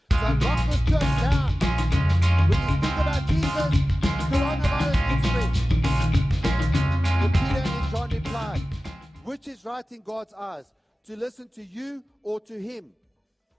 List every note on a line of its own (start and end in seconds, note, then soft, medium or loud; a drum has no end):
0.11 0.55 A#1 medium
0.11 0.30 G#3 medium
0.11 0.30 F4 medium
0.11 muted clean electric guitar stroke medium
0.11 kick medium
0.11 closed hi-hat medium
0.11 high conga soft
0.11 shekere medium
0.27 0.39 C#3 medium
0.27 claves medium
0.27 shekere soft
0.41 0.66 F3 medium
0.41 0.60 G#3 medium
0.41 0.60 C#4 medium
0.41 0.61 F4 medium
0.41 snare medium
0.41 closed hi-hat soft
0.41 shekere medium
0.57 0.99 A#1 medium
0.57 snare soft
0.57 closed hi-hat soft
0.57 shekere soft
0.71 closed hi-hat medium
0.71 high conga soft
0.71 shekere medium
0.87 0.98 D#3 medium
0.87 kick medium
0.87 high conga medium
0.87 claves medium
0.87 shekere soft
1.01 1.30 A#1 medium
1.01 1.14 C#3 medium
1.01 1.20 G#3 medium
1.01 1.21 C#4 medium
1.01 1.21 F4 medium
1.01 open hi-hat medium
1.01 high conga medium
1.01 shekere medium
1.18 1.29 D#3 medium
1.18 closed hi-hat medium
1.18 shekere soft
1.32 1.56 C#3 medium
1.32 kick medium
1.32 closed hi-hat medium
1.32 high conga soft
1.32 claves medium
1.32 shekere medium
1.48 kick medium
1.48 shekere soft
1.61 1.93 A#1 medium
1.61 1.75 F3 medium
1.61 1.81 G#3 medium
1.61 1.81 C#4 medium
1.61 1.82 F4 medium
1.61 snare medium
1.61 closed hi-hat soft
1.61 high conga medium
1.61 claves medium
1.61 shekere medium
1.78 1.89 D#3 medium
1.78 snare soft
1.78 closed hi-hat soft
1.78 shekere soft
1.92 2.49 F2 medium
1.92 2.16 C#3 medium
1.92 2.11 G#3 medium
1.92 2.11 C#4 medium
1.92 2.11 F4 medium
1.92 closed hi-hat medium
1.92 high conga medium
1.92 shekere medium
2.09 snare soft
2.09 shekere soft
2.22 2.41 G#3 medium
2.22 2.41 C#4 medium
2.22 2.42 F4 medium
2.22 closed hi-hat soft
2.22 claves medium
2.22 shekere medium
2.39 2.50 D#3 medium
2.39 high conga medium
2.39 shekere soft
2.52 2.96 C#2 medium
2.52 2.71 G#3 medium
2.52 2.72 F4 medium
2.52 muted clean electric guitar stroke medium
2.52 kick medium
2.52 closed hi-hat medium
2.52 high conga soft
2.52 shekere medium
2.69 2.80 C#3 medium
2.69 kick medium
2.69 claves medium
2.69 shekere soft
2.82 2.99 G#3 medium
2.82 2.99 C4 medium
2.82 2.98 F4 medium
2.82 snare medium
2.82 closed hi-hat soft
2.82 shekere medium
2.99 3.41 C#2 medium
2.99 3.17 C4 soft
2.99 3.16 F4 medium
2.99 shekere soft
3.13 closed hi-hat medium
3.13 high conga soft
3.13 shekere medium
3.29 3.40 D#3 medium
3.29 kick medium
3.29 high conga medium
3.29 claves medium
3.29 shekere soft
3.43 3.72 C#2 medium
3.43 3.56 C#3 medium
3.43 3.62 G#3 medium
3.43 3.62 F4 medium
3.43 muted clean electric guitar stroke medium
3.43 open hi-hat medium
3.43 high conga medium
3.43 shekere medium
3.59 3.70 D#3 medium
3.59 closed hi-hat soft
3.59 shekere soft
3.72 3.97 C#3 medium
3.72 kick medium
3.72 closed hi-hat medium
3.72 high conga soft
3.72 claves medium
3.72 shekere medium
3.90 kick medium
3.90 shekere soft
4.03 4.34 C#2 medium
4.03 4.16 F3 medium
4.03 4.22 G#3 medium
4.03 4.23 F4 medium
4.03 snare medium
4.03 closed hi-hat soft
4.03 high conga medium
4.03 claves medium
4.03 shekere medium
4.19 4.31 D#3 medium
4.19 closed hi-hat soft
4.19 shekere soft
4.33 4.91 C2 medium
4.33 4.53 G#3 medium
4.33 4.53 C4 medium
4.33 4.57 C#4 medium
4.33 4.53 F4 medium
4.33 closed hi-hat medium
4.33 high conga medium
4.33 shekere medium
4.50 shekere soft
4.64 4.83 G#3 medium
4.64 4.83 C4 medium
4.64 4.83 F4 medium
4.64 kick medium
4.64 closed hi-hat soft
4.64 claves medium
4.64 shekere medium
4.80 4.91 D#3 medium
4.80 snare soft
4.80 closed hi-hat soft
4.80 high conga medium
4.80 shekere soft
4.93 5.38 A#1 medium
4.93 5.13 G#3 medium
4.93 5.13 C#4 medium
4.93 5.13 F4 medium
4.93 kick medium
4.93 closed hi-hat medium
4.93 shekere medium
5.10 5.21 C#3 medium
5.10 claves medium
5.10 shekere soft
5.23 5.48 F3 medium
5.23 5.43 C#4 medium
5.23 5.43 F4 medium
5.23 snare medium
5.23 closed hi-hat soft
5.23 shekere medium
5.40 5.82 A#1 medium
5.40 closed hi-hat soft
5.40 shekere soft
5.54 snare soft
5.54 closed hi-hat medium
5.54 high conga soft
5.54 shekere medium
5.70 5.82 D#3 medium
5.70 kick medium
5.70 high conga medium
5.70 claves medium
5.70 shekere soft
5.84 6.13 A#1 medium
5.84 5.97 C#3 medium
5.84 6.03 G#3 medium
5.84 6.03 C#4 medium
5.84 6.04 F4 medium
5.84 open hi-hat medium
5.84 high conga medium
5.84 shekere medium
6.00 6.12 D#3 medium
6.00 closed hi-hat medium
6.00 shekere soft
6.14 6.38 C#3 medium
6.14 kick medium
6.14 closed hi-hat medium
6.14 high conga soft
6.14 claves medium
6.14 shekere medium
6.31 kick medium
6.31 snare soft
6.31 shekere soft
6.43 6.75 A#1 medium
6.43 6.57 F3 medium
6.43 6.63 G#3 medium
6.43 6.63 C#4 medium
6.43 6.64 F4 medium
6.43 snare medium
6.43 closed hi-hat medium
6.43 high conga medium
6.43 claves medium
6.43 shekere medium
6.60 6.71 D#3 medium
6.60 closed hi-hat medium
6.60 shekere soft
6.74 7.32 F2 medium
6.74 6.98 C#3 medium
6.74 6.93 G#3 medium
6.74 6.94 C#4 medium
6.74 6.94 F4 medium
6.74 closed hi-hat medium
6.74 high conga medium
6.74 shekere medium
6.91 shekere soft
7.04 7.23 G#3 medium
7.04 7.24 C#4 medium
7.04 7.24 F4 medium
7.04 closed hi-hat medium
7.04 claves medium
7.04 shekere medium
7.21 7.32 A#2 medium
7.21 shekere soft
7.34 7.79 C#2 medium
7.34 7.53 G#3 medium
7.34 7.53 C4 medium
7.34 7.54 F4 medium
7.34 kick medium
7.34 closed hi-hat medium
7.34 high conga soft
7.34 shekere medium
7.50 7.62 C#3 medium
7.50 kick medium
7.50 claves medium
7.50 shekere soft
7.64 7.89 F3 medium
7.64 7.84 C4 medium
7.64 7.84 F4 medium
7.64 muted clean electric guitar stroke medium
7.64 snare medium
7.64 closed hi-hat medium
7.64 shekere medium
7.81 8.23 C#2 medium
7.81 snare soft
7.81 shekere soft
7.95 closed hi-hat medium
7.95 high conga soft
7.95 shekere medium
8.10 8.23 D#3 medium
8.10 kick medium
8.10 high conga medium
8.10 claves medium
8.10 shekere soft
8.25 8.54 C#2 medium
8.25 8.38 C#3 medium
8.25 8.44 G#3 medium
8.25 8.44 C4 medium
8.25 8.44 F4 medium
8.25 open hi-hat medium
8.25 high conga medium
8.25 shekere medium
8.41 8.53 D#3 medium
8.41 closed hi-hat soft
8.41 shekere soft
8.55 8.79 C#3 medium
8.55 kick medium
8.55 closed hi-hat medium
8.55 high conga soft
8.55 claves medium
8.55 shekere medium
8.72 kick medium
8.72 snare soft
8.72 shekere soft
8.85 9.16 C#2 medium
8.85 8.99 F3 medium
8.85 9.04 G#3 medium
8.85 9.04 C4 medium
8.85 9.05 F4 medium
8.85 snare medium
8.85 closed hi-hat soft
8.85 high conga medium
8.85 claves medium
8.85 shekere medium
9.01 9.13 D#3 medium
9.01 snare soft
9.01 closed hi-hat soft
9.01 shekere soft
9.14 9.73 G#1 medium
9.14 9.39 C#3 medium
9.14 9.34 G#3 medium
9.14 9.34 C4 medium
9.14 9.34 F4 medium
9.14 closed hi-hat medium
9.14 high conga medium
9.14 shekere medium
9.32 snare soft
9.32 shekere soft
9.45 9.65 G#3 medium
9.45 9.65 C4 medium
9.45 9.65 F4 medium
9.45 kick medium
9.45 closed hi-hat soft
9.45 claves medium
9.45 shekere medium
9.61 9.73 D#3 medium
9.61 snare soft
9.61 closed hi-hat medium
9.61 shekere soft